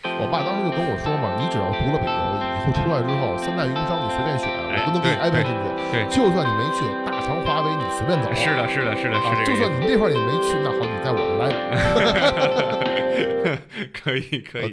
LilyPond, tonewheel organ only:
<<
  \new Staff \with { instrumentName = "Tonewheel organ" } { \time 4/4 \key f \major \tempo 4 = 89 << { <c' c''>1~ | <c' c''>1~ | <c' c''>1~ | <c' c''>1 |
<c' g'>1 | } \\ { g'1 | f'1 | g'1~ | g'1 |
f'1 | } >> }
  \new Staff \with { instrumentName = "Tonewheel organ" } { \clef bass \time 4/4 \key f \major <f a>1~ | <f a>1 | <e g>1~ | <e g>1 |
<c g>1 | }
>>